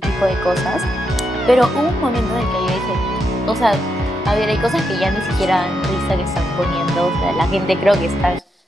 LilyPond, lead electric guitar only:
\new Staff \with { instrumentName = "Lead electric guitar" } { \time 4/4 \key b \mixolydian \tempo 4 = 114 gis''2 fis''8 dis''4 r8 | dis''8 cis''8 b'4 r2 | gis''2 fis''8 dis''4 r8 | dis''8 cis''8 b'4 r2 | }